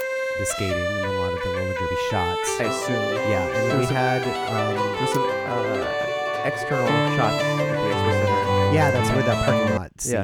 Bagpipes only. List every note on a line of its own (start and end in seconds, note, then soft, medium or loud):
0.00 0.50 C5 medium
0.50 0.70 E5 medium
0.70 1.04 D5 medium
1.04 1.37 B4 medium
1.37 1.54 B4 medium
1.37 1.40 D5 medium
1.54 1.76 C5 medium
1.54 1.57 D5 medium
1.76 2.10 B4 medium
2.10 2.43 A4 medium
2.43 2.47 B4 medium
2.47 2.63 G4 medium
2.63 2.83 E5 medium
2.83 3.12 D5 medium
3.12 3.16 E5 medium
3.16 3.49 C5 medium
3.49 3.70 C5 medium
3.49 3.53 D5 medium
3.70 3.89 E5 medium
3.89 4.06 G5 medium
4.06 4.18 F#5 medium
4.18 4.22 G#5 medium
4.22 4.43 E5 medium
4.43 4.55 E5 medium
4.43 4.46 F#5 medium
4.55 4.71 D5 medium
4.55 4.58 F#5 medium
4.71 4.75 E5 medium
4.75 4.94 B4 medium
4.94 5.12 A4 medium
5.12 5.25 B4 medium
5.25 5.48 C5 medium
5.25 5.28 D5 medium
5.48 5.64 B4 medium
5.64 5.78 C5 medium
5.78 6.70 D5 medium
5.78 5.82 E5 medium
6.70 6.85 C5 medium
6.85 7.05 A4 medium
7.05 7.21 D5 loud
7.21 7.38 E5 medium
7.38 7.58 D5 medium
7.58 7.70 C5 medium
7.70 7.86 B4 medium
7.70 7.74 D5 medium
7.86 7.90 D5 medium
7.90 8.05 A4 medium
8.05 8.42 C5 medium
8.05 8.09 D5 medium
8.42 8.57 B4 medium
8.57 8.62 D5 medium
8.62 8.78 B4 medium
8.78 8.95 C5 medium
8.95 9.13 A4 medium
9.13 9.31 D5 medium
9.31 9.43 E5 medium
9.43 9.67 D5 medium
9.43 9.47 F#5 medium
9.67 9.77 C5 medium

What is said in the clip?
the skating and then a lot of the roller derby shots. I assume. yeah, and then we some- had um, There's some uh, external shots at the expo center. yeah, that's Yep. where that parking lot Yeah.